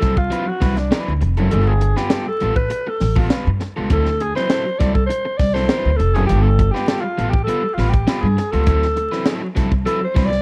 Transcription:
Already playing: alto saxophone A4
0.01 upright bass C2, overdriven electric guitar F#3 C4 E4 A4, kick, snare, closed hi-hat
0.17 alto saxophone F4, muted overdriven electric guitar stroke, kick
0.31 overdriven electric guitar F#3 C4 E4 B4, closed hi-hat
0.47 alto saxophone F#4, muted overdriven electric guitar stroke
0.60 upright bass C2, overdriven electric guitar F#3 C4 E4 B4, kick, snare, open hi-hat
0.77 alto saxophone D4, muted overdriven electric guitar stroke, snare, closed hi-hat
0.91 overdriven electric guitar F#3 C4 E4 B4, snare, closed hi-hat
1.08 upright bass D2
1.21 upright bass F1, muted overdriven electric guitar stroke, closed hi-hat
1.37 upright bass F#1, overdriven electric guitar F#3 C4 E4 A4, closed hi-hat
1.50 upright bass G1, overdriven electric guitar G3 B3 F4 A4, alto saxophone A4, closed hi-hat
1.67 alto saxophone G#4
1.81 muted overdriven electric guitar stroke, closed hi-hat
1.97 overdriven electric guitar G3 B3 F4 B4, alto saxophone G4, snare
2.10 overdriven electric guitar G3 B3 F4 A4, snare, closed hi-hat
2.27 alto saxophone A4, muted overdriven electric guitar stroke
2.40 upright bass A1, overdriven electric guitar G3 B3 F4 A4, closed hi-hat
2.56 alto saxophone B4, muted overdriven electric guitar stroke, kick
2.70 muted overdriven electric guitar stroke, closed hi-hat
2.87 alto saxophone A4, muted overdriven electric guitar stroke
3.00 upright bass A1, snare, open hi-hat
3.16 overdriven electric guitar G3 B3 F4 A4, alto saxophone F4, kick
3.30 overdriven electric guitar G3 B3 F4 B4, snare, closed hi-hat
3.47 upright bass G2
3.60 muted overdriven electric guitar stroke, snare, closed hi-hat
3.76 upright bass C#2, overdriven electric guitar G3 B3 F4 A4
3.90 upright bass D2, overdriven electric guitar F#3 C4 E4 A4, alto saxophone A4, kick, closed hi-hat
4.06 snare
4.20 alto saxophone G#4, muted overdriven electric guitar stroke, closed hi-hat
4.35 overdriven electric guitar F#3 C4 E4 B4, alto saxophone C5, snare
4.50 overdriven electric guitar F#3 C4 E4 A4, snare, closed hi-hat
4.65 muted overdriven electric guitar stroke
4.79 upright bass C2, overdriven electric guitar F#3 C4 E4 A4, alto saxophone D5, kick, snare, closed hi-hat
4.94 alto saxophone A4, muted overdriven electric guitar stroke, kick
5.06 alto saxophone C5, muted overdriven electric guitar stroke
5.10 closed hi-hat
5.25 muted overdriven electric guitar stroke
5.38 upright bass C2, alto saxophone D5, kick, snare, open hi-hat
5.54 overdriven electric guitar F#3 C4 E4 A4, alto saxophone C5, snare
5.69 overdriven electric guitar F#3 C4 E4 B4, snare, closed hi-hat
5.85 upright bass D2
5.96 upright bass F1, alto saxophone A4, muted overdriven electric guitar stroke, closed hi-hat
6.14 upright bass F#1, overdriven electric guitar F#3 C4 E4 A4, alto saxophone G#4, closed hi-hat
6.26 upright bass G1, overdriven electric guitar G3 B3, alto saxophone G4, closed hi-hat
6.30 overdriven electric guitar F4 A4
6.42 alto saxophone A4
6.59 muted overdriven electric guitar stroke, kick, closed hi-hat
6.71 overdriven electric guitar F4 B4, alto saxophone G4
6.75 overdriven electric guitar G3 B3, snare
6.88 overdriven electric guitar G3 B3 F4 A4, snare, closed hi-hat
7.01 alto saxophone F4, muted overdriven electric guitar stroke
7.18 upright bass A1, overdriven electric guitar G3 B3 F4 A4, closed hi-hat
7.30 alto saxophone G4, muted overdriven electric guitar stroke, kick
7.44 overdriven electric guitar G3, alto saxophone A4
7.48 overdriven electric guitar B3 F4 B4, closed hi-hat
7.64 muted overdriven electric guitar stroke
7.74 upright bass A1, alto saxophone F4
7.78 overdriven electric guitar G3 B3 F4 B4, snare, open hi-hat
7.90 alto saxophone G4, muted overdriven electric guitar stroke, kick
7.94 closed hi-hat
8.07 overdriven electric guitar G3 B3 F4 B4, snare, closed hi-hat
8.21 upright bass G2, alto saxophone G#4
8.37 muted overdriven electric guitar stroke, snare, closed hi-hat
8.51 upright bass C#2, overdriven electric guitar G3 B3 F4 A4, alto saxophone A4, closed hi-hat
8.67 upright bass D2, overdriven electric guitar F#3 C4 E4 A4, kick, closed hi-hat
8.82 snare
8.97 muted overdriven electric guitar stroke, closed hi-hat
9.12 overdriven electric guitar F#3 C4 E4 B4, snare
9.26 overdriven electric guitar F#3 C4 E4 A4, snare, closed hi-hat
9.43 muted overdriven electric guitar stroke
9.55 upright bass C2, overdriven electric guitar F#3 C4 E4 A4, kick, snare, closed hi-hat
9.72 muted overdriven electric guitar stroke, kick
9.85 overdriven electric guitar F#3 C4 E4 B4, alto saxophone A4, closed hi-hat
10.01 alto saxophone C5, muted overdriven electric guitar stroke
10.15 upright bass C2, overdriven electric guitar F#3 C4 E4 B4, kick, snare, open hi-hat
10.26 alto saxophone D5
10.31 muted overdriven electric guitar stroke, snare

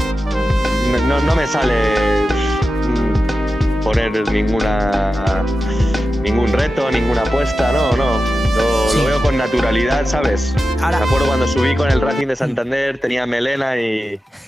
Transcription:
Already playing: analog synth bass G#1, clean electric guitar G#2 G3, synth keys C4 D#4 G5
0.00 synth keys A#4, trumpet C5
0.17 shaker
0.26 clean electric guitar G3, trumpet D5
0.31 trumpet C5, closed hi-hat, shaker
0.50 kick, shaker
0.62 clean electric guitar C4, cross-stick, closed hi-hat, shaker
0.84 shaker
0.96 analog synth bass C2, clean electric guitar D#4, trumpet A#4, closed hi-hat, shaker
1.18 shaker
1.29 clean electric guitar D#3, kick, closed hi-hat, shaker
1.51 shaker
1.62 analog synth bass G#1, clean electric guitar C4, trumpet G#4, cross-stick, closed hi-hat, shaker
1.83 shaker
1.96 analog synth bass G#1, clean electric guitar D#4, cross-stick, closed hi-hat, shaker
2.16 shaker
2.28 analog synth bass A#1, clean electric guitar C4, trumpet G4, cross-stick, closed hi-hat, shaker
2.49 shaker
2.59 analog synth bass G#1, synth keys C4 D#4 G4, kick, closed hi-hat, shaker
2.63 trumpet D#4, synth keys A#4
2.82 shaker
2.96 clean electric guitar G3, closed hi-hat, shaker
3.15 kick, shaker
3.28 clean electric guitar C4, cross-stick, closed hi-hat, shaker
3.47 shaker
3.61 analog synth bass G1, clean electric guitar D#4, kick, closed hi-hat, shaker
3.81 shaker
3.93 clean electric guitar D#3, kick, closed hi-hat, shaker
4.14 shaker
4.25 analog synth bass G#1, clean electric guitar C4, cross-stick, closed hi-hat, shaker
4.47 shaker
4.60 analog synth bass F1, clean electric guitar D#4, cross-stick, closed hi-hat, shaker
4.80 shaker
4.93 analog synth bass G1, clean electric guitar C4, cross-stick, closed hi-hat, shaker
5.13 shaker
5.24 analog synth bass A1, clean electric guitar A2, synth keys C4 E4 G4, kick, closed hi-hat, shaker
5.30 synth keys B4
5.47 shaker
5.61 clean electric guitar G3, closed hi-hat, shaker
5.80 kick, shaker
5.94 clean electric guitar C4, cross-stick, closed hi-hat, shaker
6.13 shaker
6.27 analog synth bass C2, clean electric guitar E4, trumpet G4, closed hi-hat, shaker
6.47 shaker
6.59 clean electric guitar E3, trumpet A4, kick, closed hi-hat, shaker
6.80 shaker
6.92 analog synth bass A1, clean electric guitar C4, cross-stick, closed hi-hat, shaker
7.13 shaker
7.25 analog synth bass A1, clean electric guitar E4, trumpet E5, cross-stick, closed hi-hat, shaker
7.45 shaker
7.58 analog synth bass B1, clean electric guitar C4, cross-stick, closed hi-hat, shaker
7.78 shaker
7.89 analog synth bass A1, clean electric guitar A2, synth keys C4 E4 G4, kick, closed hi-hat, shaker
7.93 synth keys C5, trumpet D5
8.12 shaker
8.25 clean electric guitar G3, closed hi-hat, shaker
8.45 kick, shaker
8.59 clean electric guitar C4, cross-stick, closed hi-hat, shaker
8.78 shaker
8.91 analog synth bass G1, clean electric guitar E4, closed hi-hat, shaker
9.12 shaker
9.24 clean electric guitar E3, trumpet C5, kick, closed hi-hat, shaker
9.45 shaker
9.57 analog synth bass A1, clean electric guitar C4, cross-stick, closed hi-hat, shaker
9.79 shaker
9.89 analog synth bass G1, synth keys C4 E4 G4 C5, clean electric guitar E4, cross-stick, closed hi-hat, shaker
10.11 shaker
10.23 analog synth bass C2, clean electric guitar C4, cross-stick, closed hi-hat, shaker
10.44 shaker
10.54 analog synth bass D2, clean electric guitar D3, synth keys C4 E4 F4, kick, closed hi-hat, shaker
10.58 synth keys A4, trumpet C5
10.78 shaker
10.90 clean electric guitar A3, trumpet C5, closed hi-hat, shaker
11.10 kick, shaker
11.23 clean electric guitar C4, cross-stick, closed hi-hat, shaker
11.43 shaker
11.56 analog synth bass F2, clean electric guitar F4, trumpet B4, closed hi-hat, shaker
11.78 shaker
11.89 clean electric guitar A3, trumpet A4, kick, closed hi-hat, shaker
12.10 shaker

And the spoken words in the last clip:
no, no me sale mm, poner ninguna ningún reto, ninguna apuesta, no, no. Yo Sí. lo veo con naturalidad, ¿sabes? Ahora- Me acuerdo cuando subí con el Racing de Santander, tenía melena y,